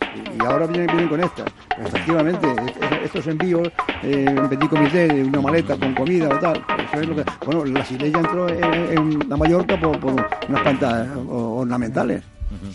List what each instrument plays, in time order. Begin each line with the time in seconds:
Already playing: fm bass G#1
0.02 kick, snare, percussion blips, shaker
0.16 shaker
0.26 closed hi-hat, mid tom
0.40 percussion blips, shaker
0.50 fm bass G#1, synth stab G#3 D#4 D#5, kick, shaker
0.74 fm bass G#1, closed hi-hat
0.88 synth stab G#3 D#4 D#5, snare, mid tom, percussion blips, shaker
0.98 kick, snare, shaker
1.13 shaker
1.23 closed hi-hat, percussion blips
1.37 shaker
1.47 kick, shaker
1.61 shaker
1.71 closed hi-hat, percussion blips
1.85 fm bass F#1, shaker
1.95 kick, snare, shaker
2.09 percussion blips, shaker
2.19 fm bass C#2, closed hi-hat
2.34 fm bass D#1, mid tom, shaker
2.44 fm bass G#1, synth stab G#3 D#4 D#5, kick, shaker
2.58 percussion blips
2.68 fm bass G#1, closed hi-hat
2.82 synth stab G#3 D#4 D#5, snare, mid tom, shaker
2.92 kick, snare, percussion blips, shaker
3.06 shaker
3.16 closed hi-hat
3.30 shaker
3.40 kick, percussion blips, shaker
3.55 fm bass D#1, shaker
3.65 fm bass G#1, closed hi-hat
3.79 percussion blips, shaker
3.89 kick, snare, shaker
4.03 shaker
4.13 closed hi-hat, mid tom
4.27 percussion blips, shaker
4.37 fm bass G#1, synth stab G#3 D#4 D#5, kick, shaker
4.61 fm bass G#1, closed hi-hat, percussion blips
4.75 synth stab G#3 D#4 D#5, snare, mid tom, shaker
4.85 kick, snare, shaker
5.00 shaker
5.10 closed hi-hat, percussion blips
5.24 shaker
5.34 kick, shaker
5.48 percussion blips, shaker
5.58 closed hi-hat
5.72 fm bass F#1, shaker
5.82 kick, snare, shaker
5.97 percussion blips, shaker
6.06 fm bass D#1, closed hi-hat
6.21 mid tom, shaker
6.31 fm bass G#1, synth stab G#3 D#4 D#5, kick, shaker
6.45 percussion blips
6.55 fm bass G#1, closed hi-hat
6.69 synth stab G#3 D#4 D#5, snare, mid tom, shaker
6.79 kick, snare, shaker
6.93 percussion blips, shaker
7.03 closed hi-hat
7.17 shaker
7.27 kick, percussion blips, shaker
7.42 fm bass D#1, shaker
7.52 fm bass G#1, closed hi-hat
7.66 shaker
7.76 kick, snare, percussion blips, shaker
7.90 shaker
8.00 closed hi-hat, mid tom
8.14 percussion blips, shaker
8.24 fm bass G#1, synth stab G#3 D#4 D#5, kick, shaker
8.48 fm bass G#1, closed hi-hat
8.63 synth stab G#3 D#4 D#5, snare, mid tom, percussion blips, shaker
8.73 kick, snare, shaker
8.87 shaker
8.97 closed hi-hat, percussion blips
9.11 shaker
9.21 kick, shaker
9.35 shaker
9.45 closed hi-hat, percussion blips
9.59 fm bass F#1, shaker
9.69 kick, snare, shaker
9.84 percussion blips, shaker
9.94 fm bass C#2, closed hi-hat
10.08 fm bass D#1, mid tom, shaker
10.18 fm bass G#1, synth stab G#3 D#4 D#5, kick, shaker
10.32 percussion blips
10.42 fm bass G#1, closed hi-hat
10.56 synth stab G#3 D#4 D#5, snare, mid tom, shaker
10.66 kick, snare, percussion blips, shaker
10.80 shaker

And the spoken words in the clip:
Y ahora vienen, vienen con estas. Pues efectivamente, estos envíos eh, en petit comité de una maleta con comida o tal, eso es lo que... Bueno, la Silesia entró en, la Mallorca por, por unas plantas ornamentales.